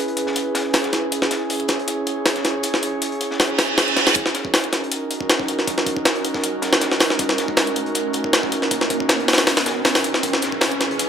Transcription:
Already playing: C#4 E4 G#4 B4
0.08 closed hi-hat
0.17 closed hi-hat
0.27 snare
0.36 closed hi-hat
0.55 snare, closed hi-hat
0.73 snare, closed hi-hat, open hi-hat
0.84 snare, closed hi-hat
0.93 snare, closed hi-hat
1.12 C#5, closed hi-hat
1.22 snare
1.31 snare, closed hi-hat
1.50 closed hi-hat, open hi-hat
1.60 closed hi-hat
1.68 snare, closed hi-hat
1.79 closed hi-hat
1.88 closed hi-hat
2.07 closed hi-hat
2.26 snare, closed hi-hat, open hi-hat
2.36 snare, closed hi-hat
2.44 snare, closed hi-hat
2.63 closed hi-hat
2.74 snare
2.83 closed hi-hat
3.02 closed hi-hat
3.12 closed hi-hat
3.21 closed hi-hat
3.31 snare
3.39 snare, closed hi-hat, open hi-hat, reverse cymbal
3.58 snare, closed hi-hat, open hi-hat
3.78 snare, closed hi-hat, open hi-hat
3.88 closed hi-hat
3.96 snare, closed hi-hat
4.07 snare, closed hi-hat, open hi-hat
4.15 C#4 D#4 F#4 A#4, kick, closed hi-hat, riser
4.26 snare
4.35 snare, closed hi-hat
4.45 kick
4.54 snare, closed hi-hat, open hi-hat
4.64 closed hi-hat
4.73 snare, closed hi-hat
4.84 closed hi-hat
4.92 closed hi-hat
5.11 closed hi-hat
5.21 kick
5.30 snare, closed hi-hat
5.40 kick, snare
5.48 closed hi-hat
5.59 snare
5.67 kick, closed hi-hat
5.78 snare
5.86 kick, closed hi-hat
5.97 kick
6.05 snare, closed hi-hat
6.15 closed hi-hat
6.24 closed hi-hat
6.34 kick, snare
6.43 closed hi-hat
6.62 snare, closed hi-hat
6.73 snare
6.81 snare, closed hi-hat
6.92 snare
7.00 snare, closed hi-hat, open hi-hat
7.10 snare
7.19 kick, closed hi-hat
7.29 snare
7.38 snare, closed hi-hat
7.48 kick
7.57 snare, closed hi-hat, open hi-hat
7.67 closed hi-hat
7.76 closed hi-hat
7.86 closed hi-hat
7.95 closed hi-hat
8.13 closed hi-hat
8.24 kick
8.33 snare, closed hi-hat
8.43 kick, snare
8.52 closed hi-hat
8.62 snare
8.71 kick, closed hi-hat
8.81 snare
8.90 kick, closed hi-hat
9.00 kick
9.09 snare, closed hi-hat
9.19 closed hi-hat
9.28 snare, closed hi-hat, open hi-hat
9.33 snare, open hi-hat
9.38 snare, open hi-hat
9.47 snare, closed hi-hat, open hi-hat
9.57 snare, open hi-hat
9.66 snare, closed hi-hat
9.85 snare, closed hi-hat, open hi-hat
9.95 snare, open hi-hat
10.04 closed hi-hat
10.14 snare
10.23 E4 G#4 B4, kick, closed hi-hat
10.33 snare
10.42 snare, closed hi-hat
10.52 kick
10.61 snare, closed hi-hat, open hi-hat
10.72 closed hi-hat
10.81 snare, closed hi-hat
10.91 closed hi-hat
10.99 closed hi-hat

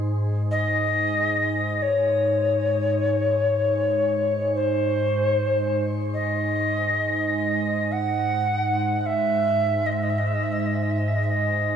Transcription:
Already playing: G#2
0.51 D#5
1.82 C#5
3.90 G#2
4.55 C5
6.13 D#5
7.91 F#5
9.00 F#5
9.06 E5
9.86 D#5
9.92 E5
10.02 D#5
10.09 E5
10.18 D#5
10.27 E5
10.34 D#5
10.43 E5
10.52 D#5
10.59 E5
10.66 D#5
10.74 E5
10.82 D#5
10.90 E5
10.98 D#5
11.07 E5
11.15 D#5
11.23 E5
11.30 D#5

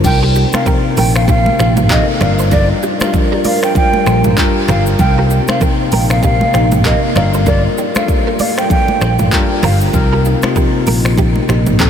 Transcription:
0.03 C2 C3 A#3 C4 D#4 A#4 G5, kick, crash, low conga, shaker
0.23 G4 A#4
0.36 D#4 G4, shaker
0.53 C3 C4 D#4 A#4 F5, finger snap, cross-stick, high conga, shaker
0.66 G4 A#4, kick, low conga, shaker
0.97 A#1 G4 A#4 G5, open hi-hat, high conga, shaker
1.16 F5, finger snap, cross-stick, shaker
1.28 D#4 G4 F5, kick, low conga, shaker
1.46 high conga
1.59 A#1 D#4 G4, finger snap, cross-stick, shaker
1.77 mid tom, high conga, shaker
1.89 C3 C4 D#4 G4 A4 A#4 D#5, kick, clap, shaker
2.20 G1 G3 D4 F4 A#4 D5 F5, finger snap, cross-stick, mid tom, low conga, shaker
2.39 A4 C5, shaker
2.51 G4 A#4 D5, kick, low conga, shaker
2.83 D#4 G4, shaker
3.00 G3 D4 F4 A#4 F5, finger snap, cross-stick, high conga, shaker
3.14 kick, low conga, shaker
3.32 G4 A#4
3.45 A#4 D5 F5, open hi-hat, high conga, shaker
3.63 G5, finger snap, cross-stick, shaker
3.75 G5, kick, low conga, shaker
3.93 high conga
4.07 A#1 A4 C5, finger snap, cross-stick, shaker
4.24 mid tom, high conga, shaker
4.37 G3 D4 F4 A#4, kick, clap, shaker
4.68 G1 G4 A#4 F5, finger snap, cross-stick, mid tom, low conga, shaker
4.86 shaker
4.98 C2 C3 A#3 C4 D#4 A#4 G5, kick, low conga, shaker
5.18 G4 A#4
5.30 D#4 G4, shaker
5.47 C3 C4 D#4 C5 F5, finger snap, cross-stick, high conga, shaker
5.61 G4 A#4, kick, low conga, shaker
5.92 A#1 G4 A#4 G5, open hi-hat, high conga, shaker
6.10 F5, finger snap, cross-stick, shaker
6.23 D#4 G4 F5, kick, low conga, shaker
6.41 high conga
6.54 A#1 D#4 G4, finger snap, cross-stick, shaker
6.72 mid tom, high conga, shaker
6.84 C3 C4 D#4 G4 A#4 D#5, kick, clap, shaker
7.15 G1 G3 A#3 D4 F4 A#4 D5 F5, finger snap, cross-stick, mid tom, low conga, shaker
7.34 A4 C5, shaker
7.46 G4 A#4 D5, kick, low conga, shaker
7.78 D#4 G4, shaker
7.94 G3 D4 F4 A4 F5, finger snap, cross-stick, high conga, shaker
8.08 kick, shaker
8.27 G4 A#4
8.39 A#4 D5 F5, open hi-hat, high conga, shaker
8.58 G5, finger snap, cross-stick, shaker
8.70 G5, kick, low conga, shaker
8.88 high conga
9.01 A#1 A4 C5, finger snap, cross-stick, shaker
9.19 mid tom, high conga, shaker
9.31 G3 D4 F4 A#4, kick, clap, shaker
9.63 G1 G4 A#4 F5, finger snap, cross-stick, mid tom, open hi-hat, low conga, shaker
9.81 shaker
9.93 C2 C3 A#3 C4 D#4 A#4, kick, low conga, shaker
10.13 G4 A#4
10.25 D#4 G4, shaker
10.42 C3 C4 D#4 F4, finger snap, cross-stick, high conga, shaker
10.56 G4 A#4, kick, low conga, shaker
10.87 A#1 G4 A#4, open hi-hat, high conga, shaker
11.05 finger snap, cross-stick, shaker
11.18 D#4 G4, kick, low conga, shaker
11.36 high conga
11.49 A#1 D#4 G4, finger snap, cross-stick, shaker
11.67 mid tom, high conga, shaker
11.79 C3 C4 D#4 G4 A4 A#4, kick, clap, shaker

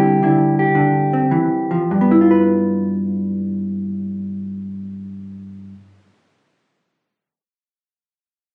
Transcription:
Already playing: D3 G3 C4 E4 G4
0.23 D3 E4
0.59 G4
0.75 D3
1.13 C4
1.31 E3
1.71 F3
1.91 G2
2.01 B3
2.11 E4
2.21 F4
2.31 B4

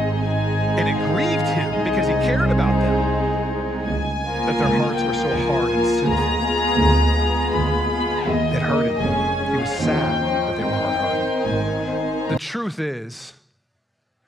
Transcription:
Already playing: G#1 G#2 G#3 C4 D#4 G#4 D#5
0.22 G#3 C4 D#4 G#4 G#5
0.99 F5
1.73 C2 G#3 C4 D#4 G#4 D#5
2.45 G#3 C4 D#4 G#4 C5
3.86 C#2 G#5
4.25 F3 A#3 F4 A#4
4.62 C#2
4.97 F3 A#3 F4 A#4 G5
5.33 C#2 G#5
5.70 F3 A#3 F4 A#4
6.06 D2 G#3 B3 F4 G#4 A#5
6.43 G#3 B3 F4 G#4
6.80 D2
7.18 G#3 B3 F4 G#4
7.53 D2 B5
7.91 G#3 B3 F4 G#4
8.27 D#2 D#5
8.62 A#3 D#4 G4
9.00 F1 F2 G#3 C#4 G#4 G#5
9.39 G#3 C#4 G#4
9.60 F5
9.78 D#2 F3 C#4 D#4 C5 G5
10.19 F3 C#4 D#4 C5
10.59 G#1 G#2 D#3 C4 D#4 C5 G5
11.03 D#3 C4 D#4 C5
11.45 G#1 G#2 G#5
11.87 D#3 C4 D#4 C5
12.29 G#1 G#2 A#5

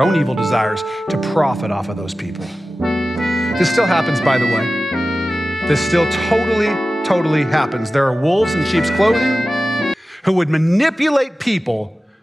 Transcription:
0.03 E3 G3 D4 B4
0.37 A4
1.07 E3 G3 D4 G4
2.79 E2 G3 A3 B3 D4 F#4
2.83 A4
3.15 E2 G3 A3 B3 D4 A4 B4
3.50 A#2 G#3 C4 D4 F4
3.54 C5
3.85 A#2 G#3 C4 D4 F4 D5
4.20 A2 G3 B3 C#4 E4 F#4 E5
4.59 C#5
4.91 F2 G#3 A#3 C4 D#4 G4 A#4
5.29 A4
5.60 E2 G3 A3 B3 D4 F#4
5.96 E2 G3 A3 B3 D4 F#4
6.65 A3 C#4 E4 F#4 B5
6.89 A5
7.02 A5
7.36 F#5
7.72 E5
8.06 D5
8.40 E2 G3 A3 B3 D4 F#4 A4
8.74 E2 G3 A3 B3 D4 A4 B4
9.09 A#2 G#3 C4 D4 F4 C5
9.43 A#2 G#3 C4 D4 F4
9.48 D5
9.79 A2 G3 B3 C#4 E4 F#4 C#5

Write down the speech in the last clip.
own evil desires to profit off of those people. This still happens, by the way. This still totally, totally happens. There are wolves in sheep's clothing who would manipulate people